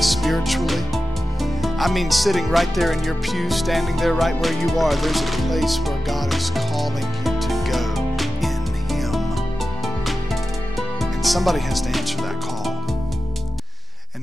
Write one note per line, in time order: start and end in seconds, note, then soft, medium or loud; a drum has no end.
0.00 0.10 A1 loud
0.00 0.45 C3 loud
0.00 1.60 C3 medium
0.00 0.46 E3 medium
0.00 9.09 E3 medium
0.00 0.46 A3 loud
0.00 1.60 A3 medium
0.00 1.60 C4 loud
0.00 1.66 C4 medium
0.00 0.47 E4 medium
0.00 0.19 F4 medium
0.00 0.94 A4 loud
0.00 0.22 G5 medium
0.00 open hi-hat medium
0.12 0.71 A1 loud
0.23 0.42 E4 medium
0.23 0.45 A5 medium
0.23 closed hi-hat medium
0.45 0.86 C3 medium
0.45 0.87 E3 medium
0.45 0.87 A3 medium
0.45 0.65 C4 medium
0.45 0.87 E4 medium
0.45 0.87 C5 medium
0.45 0.90 G5 medium
0.45 closed hi-hat medium
0.69 0.84 A2 loud
0.69 0.89 D4 medium
0.69 snare loud
0.69 clap medium
0.69 closed hi-hat medium
0.82 0.93 A1 loud
0.92 1.16 A1 loud
0.92 1.33 C3 medium
0.92 1.33 E3 medium
0.92 1.34 A3 medium
0.92 1.37 E4 medium
0.92 1.34 E4 medium
0.92 1.34 A4 medium
0.92 1.59 A5 medium
0.92 closed hi-hat medium
1.16 1.54 A1 loud
1.16 closed hi-hat medium
1.39 1.60 C3 medium
1.39 1.60 E3 medium
1.39 1.60 A3 medium
1.39 1.59 D4 medium
1.39 1.60 E4 medium
1.39 1.61 B4 medium
1.39 closed hi-hat medium
1.52 1.63 C2 loud
1.63 1.86 E1 loud
1.63 2.24 B2 loud
1.63 2.24 E3 medium
1.63 2.24 G3 loud
1.63 5.35 G3 medium
1.63 5.35 B3 medium
1.63 1.83 E4 loud
1.63 2.24 E4 medium
1.63 3.49 G4 loud
1.63 2.25 G4 loud
1.63 closed hi-hat medium
1.87 2.12 E1 loud
1.87 2.06 G4 medium
1.87 2.09 B5 medium
1.87 closed hi-hat medium
2.10 2.22 B1 loud
2.10 2.30 B4 medium
2.10 2.32 A5 medium
2.10 closed hi-hat medium
2.33 2.74 B2 medium
2.33 2.74 E3 medium
2.33 2.74 G3 medium
2.33 2.74 E4 medium
2.33 2.75 G4 medium
2.33 2.53 A4 medium
2.33 2.78 G5 medium
2.33 closed hi-hat medium
2.46 2.71 E1 loud
2.57 2.76 G4 medium
2.57 snare loud
2.57 clap loud
2.57 closed hi-hat medium
2.70 2.80 F1 loud
2.79 3.26 E1 loud
2.79 3.41 B2 medium
2.79 3.41 E3 medium
2.79 3.41 G3 medium
2.79 3.42 E4 medium
2.79 3.25 A4 medium
2.79 3.42 A4 medium
2.79 3.03 E5 medium
2.79 closed hi-hat medium
2.87 closed hi-hat medium
2.93 closed hi-hat medium
2.99 closed hi-hat soft
3.04 closed hi-hat medium
3.27 3.47 B4 medium
3.27 closed hi-hat medium
3.50 3.85 E1 loud
3.50 4.11 B2 loud
3.50 4.11 E3 medium
3.50 4.12 G3 medium
3.50 3.70 E4 loud
3.50 4.12 E4 medium
3.50 4.12 G4 loud
3.50 5.37 A4 loud
3.50 closed hi-hat medium
3.74 3.94 F4 medium
3.74 3.97 G5 medium
3.74 open hi-hat medium
3.87 4.20 E1 loud
3.98 4.17 E4 medium
3.98 4.20 A5 medium
3.98 closed hi-hat medium
4.20 4.44 E1 loud
4.20 4.61 B2 medium
4.20 4.61 E3 medium
4.20 4.62 G3 medium
4.20 4.40 C4 medium
4.20 4.62 E4 medium
4.20 4.62 G4 medium
4.20 4.65 G5 medium
4.20 closed hi-hat medium
4.45 4.64 D4 medium
4.45 snare loud
4.45 clap medium
4.45 closed hi-hat medium
4.53 closed hi-hat medium
4.60 closed hi-hat medium
4.67 4.91 E1 loud
4.67 5.08 B2 medium
4.67 5.08 E3 medium
4.67 5.09 G3 medium
4.67 5.12 E4 medium
4.67 5.09 E4 medium
4.67 5.09 A4 medium
4.67 5.12 E5 medium
4.67 closed hi-hat medium
4.81 cross-stick loud
4.92 5.37 E1 loud
4.92 snare medium
4.92 closed hi-hat medium
4.98 snare medium
4.98 closed hi-hat medium
5.04 snare medium
5.04 closed hi-hat soft
5.09 snare medium
5.14 5.35 B2 medium
5.14 5.35 E3 medium
5.14 5.35 G3 medium
5.14 5.34 E4 medium
5.14 5.35 E4 medium
5.14 5.35 G4 medium
5.14 5.37 G5 medium
5.14 snare medium
5.14 closed hi-hat medium
5.21 snare medium
5.27 snare loud
5.33 5.98 C3 loud
5.33 snare loud
5.37 5.61 A1 loud
5.37 9.10 C3 medium
5.37 5.99 E3 medium
5.37 5.99 A3 medium
5.37 9.10 A3 medium
5.37 9.10 C4 loud
5.37 5.58 C4 loud
5.37 5.99 E4 loud
5.37 5.99 A4 loud
5.37 closed hi-hat medium
5.62 6.19 A1 loud
5.62 5.81 E4 medium
5.62 5.84 A5 medium
5.62 closed hi-hat medium
5.85 6.04 G4 medium
5.85 6.08 G5 medium
5.85 closed hi-hat medium
6.08 6.49 C3 medium
6.08 6.49 E3 medium
6.08 6.49 A3 medium
6.08 6.50 C4 medium
6.08 6.28 F4 medium
6.08 6.50 A4 medium
6.08 6.53 F5 medium
6.08 closed hi-hat medium
6.21 6.54 E2 loud
6.32 6.51 E4 medium
6.32 snare loud
6.32 clap loud
6.32 closed hi-hat medium
6.54 7.23 A2 loud
6.54 7.16 C3 medium
6.54 7.16 E3 medium
6.54 7.16 A3 medium
6.54 7.16 E4 medium
6.54 7.00 G4 medium
6.54 7.17 A4 medium
6.54 6.78 E5 medium
6.54 closed hi-hat medium
6.62 closed hi-hat medium
6.68 closed hi-hat medium
6.74 closed hi-hat soft
6.79 closed hi-hat medium
7.02 7.22 A4 medium
7.02 closed hi-hat medium
7.25 7.60 A1 loud
7.25 7.86 C3 loud
7.25 7.86 E3 medium
7.25 7.87 A3 loud
7.25 7.45 E4 loud
7.25 7.87 E4 medium
7.25 7.87 A4 loud
7.25 closed hi-hat medium
7.50 7.69 F4 medium
7.50 7.72 G5 medium
7.50 open hi-hat medium
7.62 8.21 A1 loud
7.73 7.92 E4 medium
7.73 7.95 A5 medium
7.73 closed hi-hat medium
7.95 8.36 C3 medium
7.95 8.37 E3 medium
7.95 8.37 A3 medium
7.95 8.16 C4 medium
7.95 8.37 E4 medium
7.95 8.37 C5 medium
7.95 8.40 G5 medium
7.95 closed hi-hat medium
8.19 8.34 A2 loud
8.19 8.39 D4 medium
8.19 snare loud
8.19 clap medium
8.19 closed hi-hat medium
8.32 8.43 A1 loud
8.42 8.66 A1 loud
8.42 8.83 C3 medium
8.42 8.83 E3 medium
8.42 8.84 A3 medium
8.42 8.87 E4 medium
8.42 8.84 E4 medium
8.42 8.84 A4 medium
8.42 9.09 A5 medium
8.42 closed hi-hat medium
8.66 9.04 A1 loud
8.66 closed hi-hat medium
8.89 9.10 C3 medium
8.89 9.10 E3 medium
8.89 9.10 A3 medium
8.89 9.09 D4 medium
8.89 9.10 E4 medium
8.89 9.11 B4 medium
8.89 closed hi-hat medium
9.02 9.13 C2 loud
9.13 9.36 E1 loud
9.13 9.74 B2 loud
9.13 9.74 E3 medium
9.13 12.85 E3 medium
9.13 12.85 G3 medium
9.13 9.74 G3 medium
9.13 12.85 B3 medium
9.13 9.33 E4 loud
9.13 9.74 E4 medium
9.13 12.85 G4 loud
9.13 9.75 G4 loud
9.13 closed hi-hat medium
9.37 9.62 E1 loud
9.37 9.56 G4 medium
9.37 9.59 B5 medium
9.37 closed hi-hat medium
9.60 9.72 B1 loud
9.60 9.80 B4 medium
9.60 9.82 A5 medium
9.60 closed hi-hat medium
9.83 10.24 B2 medium
9.83 10.24 E3 medium
9.83 10.24 G3 medium
9.83 10.24 E4 medium
9.83 10.25 G4 medium
9.83 10.03 A4 medium
9.83 10.28 G5 medium
9.83 closed hi-hat medium
9.96 10.21 E1 loud
10.07 10.26 G4 medium
10.07 snare loud
10.07 clap loud
10.07 closed hi-hat medium
10.20 10.30 F1 loud
10.29 10.76 E1 loud
10.29 10.91 B2 medium
10.29 10.91 E3 medium
10.29 10.91 G3 medium
10.29 10.92 E4 medium
10.29 10.75 A4 medium
10.29 10.92 A4 medium
10.29 10.53 E5 medium
10.29 closed hi-hat medium
10.37 closed hi-hat medium
10.43 closed hi-hat medium
10.49 closed hi-hat medium
10.54 closed hi-hat medium
10.77 10.97 B4 medium
10.77 closed hi-hat medium
11.00 11.35 E1 loud
11.00 11.61 B2 loud
11.00 11.61 E3 medium
11.00 11.62 G3 medium
11.00 11.20 E4 loud
11.00 11.62 E4 loud
11.00 11.62 G4 loud
11.00 closed hi-hat medium
11.24 11.44 F4 medium
11.24 11.47 G5 medium
11.24 open hi-hat medium
11.37 11.70 E1 loud
11.48 11.67 E4 medium
11.48 11.70 A5 loud
11.48 closed hi-hat medium
11.70 11.95 E1 loud
11.70 12.11 B2 medium
11.70 12.11 E3 medium
11.70 12.12 G3 medium
11.70 11.90 C4 medium
11.70 12.12 E4 medium
11.70 12.12 G4 medium
11.70 12.15 G5 medium
11.70 closed hi-hat medium
11.95 12.14 D4 medium
11.95 snare loud
11.95 clap loud
11.95 closed hi-hat medium
12.03 closed hi-hat medium
12.10 closed hi-hat medium
12.17 12.58 B2 medium
12.17 12.58 E3 medium
12.17 12.59 G3 medium
12.17 12.62 E4 medium
12.17 12.59 E4 medium
12.17 12.59 A4 medium
12.17 12.62 E5 medium
12.17 closed hi-hat medium
12.31 cross-stick medium
12.42 closed hi-hat medium
12.49 closed hi-hat medium
12.57 closed hi-hat soft
12.64 12.85 B2 medium
12.64 12.85 E3 medium
12.64 12.85 G3 medium
12.64 12.85 E4 medium
12.64 12.84 E4 medium
12.64 12.85 G4 medium
12.64 12.87 G5 medium
12.64 closed hi-hat medium
12.87 13.11 A1 loud
12.87 13.48 C3 loud
12.87 13.49 E3 medium
12.87 13.49 A3 medium
12.87 13.49 E4 medium
12.87 13.49 A4 loud
12.87 closed hi-hat medium
13.12 13.60 A1 loud
13.12 closed hi-hat medium
13.36 closed hi-hat medium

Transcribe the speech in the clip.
spiritually. I mean sitting right there in your pew, standing there right where you are. There's a place where God is calling you to go in him. And somebody has to answer that call. And